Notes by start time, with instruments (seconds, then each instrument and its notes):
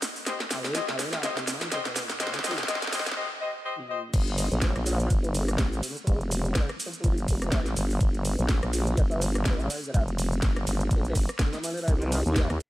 0.02 snare, open hi-hat, shaker
0.16 open hi-hat, shaker
0.26 horn section G4 C5 D#5, snare, closed hi-hat, shaker
0.40 snare, closed hi-hat
0.51 snare, open hi-hat, shaker
0.64 snare, shaker
0.75 horn section G4 C5 D#5, snare, closed hi-hat, shaker
0.89 snare, closed hi-hat
0.99 snare, open hi-hat, shaker
1.13 snare, closed hi-hat, shaker
1.23 horn section G4 C5 D#5, snare, closed hi-hat, shaker
1.37 snare, shaker
1.47 snare, open hi-hat, shaker
1.61 snare, closed hi-hat, shaker
1.72 horn section G4 C5 D#5, snare, closed hi-hat, shaker
1.85 snare, closed hi-hat, shaker
1.96 snare, open hi-hat, shaker
2.10 snare, closed hi-hat, shaker
2.20 horn section G4 C5 D#5, snare, closed hi-hat, shaker
2.27 snare
2.34 snare, closed hi-hat, shaker
2.39 snare
2.44 horn section G4 C5 D#5, snare, open hi-hat, shaker
2.51 snare
2.58 snare, closed hi-hat, shaker
2.63 snare
2.68 horn section G4 C5 D#5, snare, closed hi-hat, shaker
2.75 snare
2.82 snare, closed hi-hat, shaker
2.87 snare
2.93 horn section G4 C5 D#5, snare, open hi-hat, shaker
2.99 snare
3.06 snare, closed hi-hat, shaker
3.12 snare
3.17 horn section G4 C5 D#5
3.41 horn section G4 C5 D#5
3.65 horn section G4 C5 D#5
3.89 horn section G4 C5 D#5
4.14 wobble bass G1, kick, closed hi-hat, crash, ride, shaker
4.27 closed hi-hat
4.38 open hi-hat, ride, shaker
4.52 wobble bass A#1, closed hi-hat, shaker
4.62 kick, snare, closed hi-hat, ride, shaker
4.76 wobble bass A#1, cross-stick, closed hi-hat
4.86 open hi-hat, ride, shaker
5.00 closed hi-hat, shaker
5.10 wobble bass G1, kick, closed hi-hat, ride, shaker
5.24 closed hi-hat, shaker
5.34 open hi-hat, ride, shaker
5.48 cross-stick, closed hi-hat, shaker
5.58 wobble bass A1, kick, snare, closed hi-hat, ride, shaker
5.73 shaker
5.83 open hi-hat, ride, shaker
5.97 closed hi-hat, shaker
6.07 wobble bass F1, kick, closed hi-hat, ride, shaker
6.21 closed hi-hat
6.31 open hi-hat, ride, shaker
6.45 closed hi-hat, shaker
6.55 kick, snare, closed hi-hat, ride, shaker
6.69 cross-stick, closed hi-hat
6.80 open hi-hat, ride, shaker
6.93 closed hi-hat, shaker
7.04 wobble bass G1, kick, closed hi-hat, ride, shaker
7.18 closed hi-hat, shaker
7.28 wobble bass F1, kick, open hi-hat, ride, shaker
7.42 cross-stick, closed hi-hat, shaker
7.52 wobble bass A1, kick, snare, closed hi-hat, ride, shaker
7.66 snare, closed hi-hat, shaker
7.76 wobble bass G1, open hi-hat, ride, shaker
7.90 open hi-hat, shaker
8.01 wobble bass G1, kick, closed hi-hat, ride, shaker
8.14 closed hi-hat
8.25 open hi-hat, ride, shaker
8.39 wobble bass A#1, closed hi-hat, shaker
8.49 kick, snare, closed hi-hat, ride, shaker
8.63 wobble bass A#1, cross-stick, closed hi-hat
8.73 open hi-hat, ride, shaker
8.87 closed hi-hat, shaker
8.97 wobble bass G1, kick, closed hi-hat, ride, shaker
9.11 closed hi-hat, shaker
9.22 open hi-hat, ride, shaker
9.35 cross-stick, closed hi-hat, shaker
9.45 wobble bass A1, kick, snare, closed hi-hat, ride, shaker
9.60 shaker
9.70 open hi-hat, ride, shaker
9.84 closed hi-hat, shaker
9.94 wobble bass F1, kick, closed hi-hat, ride, shaker
10.08 closed hi-hat
10.18 open hi-hat, ride, shaker
10.32 closed hi-hat, shaker
10.42 wobble bass G1, kick, snare, closed hi-hat, ride, shaker
10.56 cross-stick, closed hi-hat
10.67 wobble bass G1, open hi-hat, ride, shaker
10.81 closed hi-hat, shaker
10.91 wobble bass A#1, kick, closed hi-hat, ride, shaker
11.05 closed hi-hat, shaker
11.15 wobble bass G1, kick, open hi-hat, ride, shaker
11.29 cross-stick, closed hi-hat, shaker
11.39 kick, snare, closed hi-hat, ride, shaker
11.53 snare, closed hi-hat, shaker
11.64 open hi-hat, ride, shaker
11.77 open hi-hat, shaker
11.88 wobble bass C2, kick, closed hi-hat, ride, shaker
12.02 closed hi-hat
12.12 open hi-hat, ride, shaker
12.26 wobble bass D#2, closed hi-hat, shaker
12.36 kick, snare, closed hi-hat, ride, shaker
12.50 wobble bass D#2, cross-stick, closed hi-hat